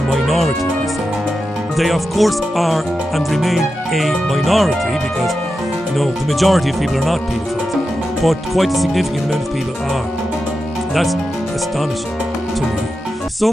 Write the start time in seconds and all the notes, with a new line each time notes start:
Already playing: D#2 D#4 D#5 D#6
0.00 B4
0.11 A#4, cowbell, high conga, low agogo, long guiro, maracas
0.25 A#3 A#4 C#5 A#5, high conga, maracas
0.40 cowbell, high conga, low agogo, short guiro, maracas
0.54 F#2 F#3 F#4 F#5, short guiro, maracas
0.67 A#3 A#4 D#5 A#5, cowbell, high conga, low agogo, long guiro, maracas
0.82 D#3 D#4 A#4 D#5, high conga, maracas
0.98 G#2, cowbell, high conga, low timbale, low agogo, short guiro, maracas
1.12 G#3 G#4 G#5, low agogo, short guiro, maracas
1.25 D#3 D#4 D#5, cowbell, high conga, low agogo, long guiro, maracas
1.40 G#3 G#4 G#5, high conga, maracas
1.56 cowbell, high conga, low agogo, short guiro, maracas
1.69 D#3 D#4 D#5 D#6, high conga, short guiro, maracas
1.84 cowbell, high conga, low conga, low agogo, long guiro, maracas
1.97 G#3 G#4 G#5, cowbell, high conga, low conga, maracas
2.13 A#2, cowbell, high conga, low agogo, short guiro, maracas
2.26 D4 D5 D6, cowbell, short guiro, maracas
2.42 cowbell, high conga, low agogo, long guiro, maracas
2.55 A#3 A#4 A#5, high conga, maracas
2.70 cowbell, high conga, low agogo, short guiro, maracas
2.84 F2 F3 F4 F5, short guiro, maracas
2.99 A#3 A#4 A#5, cowbell, high conga, low agogo, long guiro, maracas
3.12 D3 D4 D5, high conga, maracas
3.27 B2, cowbell, high conga, low agogo, short guiro, maracas
3.41 F#3 F#4 F#5, high conga, low agogo, short guiro, maracas
3.56 D#3 D#4 D#5 G#5, cowbell, high conga, low agogo, long guiro, maracas
3.71 F#3 F#4 F#5, high conga, maracas
3.85 F#5, cowbell, high conga, low agogo, short guiro, maracas
4.00 B2 D#4 D#5 D#6, high conga, short guiro, maracas
4.14 cowbell, high conga, low conga, low agogo, long guiro, maracas
4.28 F#3 F#4 D#5 F#5, cowbell, high conga, maracas
4.43 F2 F5, cowbell, high conga, low timbale, low agogo, short guiro, maracas
4.55 D#4 D#5 D#6, cowbell, high conga, short guiro, maracas
4.63 D#5
4.72 F5, cowbell, low agogo, long guiro, maracas
4.86 C4 C5 D#5 C6, high conga, maracas
5.00 cowbell, high conga, low agogo, short guiro, maracas
5.15 F3 A3 A4 F5 A5, short guiro, maracas
5.29 C4 C5 D#5 C6, cowbell, high conga, low agogo, long guiro, maracas
5.43 D#3 D#4 D5 D#5, high conga, maracas
5.58 A#2 C5, cowbell, high conga, low timbale, low agogo, short guiro, maracas
5.72 F3 F4 F5, low agogo, short guiro, maracas
5.87 D3 D4 D5, cowbell, high conga, low agogo, maracas
6.01 F3 F4 F5, high conga, maracas
6.16 cowbell, high conga, low agogo, short guiro, maracas
6.29 F2 D4 D5 D6, high conga, short guiro, maracas
6.44 cowbell, high conga, low conga, low agogo, long guiro, maracas
6.58 F3 F4 F5, cowbell, maracas
6.73 D#2, cowbell, high conga, low timbale, low agogo, short guiro, maracas
6.87 D#4 D#5 D#6, cowbell, short guiro, maracas
7.01 cowbell, high conga, low agogo, long guiro, maracas
7.16 A#3 A#4 A#5, high conga, maracas
7.30 cowbell, high conga, low agogo, short guiro, maracas
7.45 A#2 F#3 F#4 F#5, short guiro, maracas
7.59 A#3 A#4 A#5, cowbell, high conga, low agogo, long guiro, maracas
7.74 D#3 D#4 D#5, high conga, high timbale, maracas
7.87 D#2, cowbell, high conga, low timbale, low agogo, short guiro, maracas
8.01 F#3 F#4 F#5, high conga, low timbale, low agogo, short guiro, maracas
8.16 D#3 D#4 D#5, cowbell, high conga, low agogo, long guiro, maracas
8.31 high conga, maracas
8.45 F#3 F#4 F#5, cowbell, high conga, low agogo, short guiro, maracas
8.59 F#2 C#4 C#5 C#6, high conga, short guiro, maracas
8.74 cowbell, high conga, low conga, low agogo, long guiro, maracas
8.88 G#3 G#4 G#5, cowbell, high conga, low conga, maracas
9.03 A#2, cowbell, high conga, low agogo, short guiro, maracas
9.16 F3 F4 F5, cowbell, high conga, short guiro, maracas
9.32 cowbell, high conga, low agogo, long guiro, maracas
9.45 D4 D5 D6, high conga, maracas
9.61 cowbell, high conga, low agogo, short guiro, maracas
9.74 D#2 A#3 A#4 A#5, short guiro, maracas
9.89 cowbell, high conga, low agogo, maracas
10.03 F#3 F#4 F#5, high conga, maracas
10.18 D#2, cowbell, high conga, low timbale, low agogo, short guiro, maracas
10.32 D#3 D#4 D#5, low agogo, short guiro, maracas
10.46 D#3 D#4 D#5, cowbell, high conga, low agogo, long guiro, maracas
10.61 high conga, maracas
10.75 F#3 F#4 F#5, cowbell, high conga, low agogo, short guiro, maracas
10.89 F#2 C#4 C#5 C#6, high conga, short guiro, maracas
11.03 cowbell, high conga, low conga, low agogo, long guiro, maracas
11.18 G#3 G#4 G#5, cowbell, high conga, maracas
11.33 A#2, cowbell, high conga, low agogo, short guiro, maracas
11.46 F3 F4 F5, cowbell, short guiro, maracas
11.61 cowbell, high conga, low agogo, long guiro, maracas
11.76 D4 D5 D6, high conga, maracas
11.90 cowbell, high conga, low agogo, short guiro, maracas
12.04 D#2 A#3 A#4 A#5, short guiro, maracas
12.20 cowbell, high bongo, high conga, low agogo, long guiro, maracas
12.33 F#3 F#4 F#5, low bongo, high conga, maracas
12.48 D#2, cowbell, low bongo, high conga, low agogo, short guiro, maracas
12.62 D#3 D#4 D#5, low bongo, low agogo, short guiro, maracas
12.76 D#3 D#4 D#5, cowbell, high conga, low agogo, long guiro, maracas
12.92 high conga, maracas
13.05 F#3 F#4 F#5, cowbell, high conga, low agogo, short guiro, maracas
13.20 F#2 C#4 C#5 C#6, high conga, short guiro, maracas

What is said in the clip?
minority, he said. They, of course, are and remain a minority because, you know, the majority of people are not paedophiles, but quite a significant amount of people are. That's astonishing to me. So